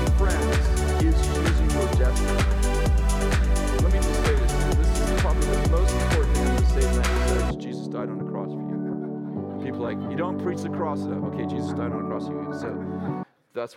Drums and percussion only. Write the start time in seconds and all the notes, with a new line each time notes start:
0.07 kick, closed hi-hat, cabasa
0.18 closed hi-hat
0.30 open hi-hat, cabasa
0.42 closed hi-hat, cabasa
0.53 kick, clap, closed hi-hat, cabasa
0.65 cross-stick, closed hi-hat
0.77 open hi-hat, cabasa
0.88 closed hi-hat, cabasa
1.00 kick, closed hi-hat, cabasa
1.12 closed hi-hat
1.23 open hi-hat, cabasa
1.35 closed hi-hat, cabasa
1.46 kick, clap, closed hi-hat, cabasa
1.58 closed hi-hat
1.70 open hi-hat, cabasa
1.81 closed hi-hat, cabasa
1.93 kick, closed hi-hat, cabasa
2.05 closed hi-hat
2.16 open hi-hat, cabasa
2.28 clap, closed hi-hat, cabasa
2.39 kick, clap, closed hi-hat, cabasa
2.51 cross-stick, closed hi-hat
2.63 open hi-hat, cabasa
2.74 closed hi-hat, cabasa
2.86 kick, closed hi-hat, cabasa
2.98 closed hi-hat
3.09 open hi-hat, cabasa
3.21 closed hi-hat, cabasa
3.32 kick, clap, closed hi-hat, cabasa
3.44 closed hi-hat
3.56 open hi-hat, cabasa
3.67 closed hi-hat, cabasa
3.79 kick, closed hi-hat, cabasa
3.91 closed hi-hat
4.02 open hi-hat, cabasa
4.14 closed hi-hat, cabasa
4.25 kick, clap, closed hi-hat, cabasa
4.37 cross-stick, closed hi-hat
4.49 open hi-hat, cabasa
4.60 closed hi-hat, cabasa
4.72 kick, closed hi-hat, cabasa
4.84 closed hi-hat
4.95 open hi-hat, cabasa
5.07 closed hi-hat, cabasa
5.18 kick, clap, closed hi-hat, cabasa
5.30 closed hi-hat
5.42 open hi-hat, cabasa
5.53 closed hi-hat, cabasa
5.65 kick, closed hi-hat, cabasa
5.77 closed hi-hat
5.88 open hi-hat, cabasa
6.00 clap, closed hi-hat, cabasa
6.11 kick, clap, closed hi-hat, cabasa
6.23 cross-stick, closed hi-hat
6.35 open hi-hat, cabasa
6.46 closed hi-hat, cabasa
6.58 kick, closed hi-hat, cabasa
6.70 closed hi-hat
6.81 open hi-hat, cabasa
6.93 closed hi-hat, cabasa
7.05 clap, closed hi-hat, cabasa
7.16 cross-stick, closed hi-hat
7.28 open hi-hat, cabasa
7.39 closed hi-hat, cabasa
7.98 clap
8.44 closed hi-hat
8.90 clap, closed hi-hat
9.14 closed hi-hat
9.25 closed hi-hat
9.37 closed hi-hat
9.60 closed hi-hat
9.72 clap, closed hi-hat
9.84 clap, closed hi-hat
9.95 closed hi-hat
10.07 closed hi-hat
10.30 closed hi-hat
10.42 closed hi-hat
10.65 closed hi-hat
10.77 clap, closed hi-hat
10.88 closed hi-hat
11.00 closed hi-hat, cabasa
11.12 closed hi-hat
11.23 closed hi-hat
11.35 closed hi-hat
11.46 closed hi-hat, cabasa
11.58 closed hi-hat, cabasa
11.70 clap, closed hi-hat
11.81 closed hi-hat
11.93 closed hi-hat, cabasa
12.05 closed hi-hat, cabasa
12.16 closed hi-hat, cabasa
12.28 closed hi-hat
12.39 cabasa
12.51 closed hi-hat, cabasa
12.63 clap, closed hi-hat
12.74 closed hi-hat
12.86 closed hi-hat, cabasa
12.98 closed hi-hat, cabasa
13.09 closed hi-hat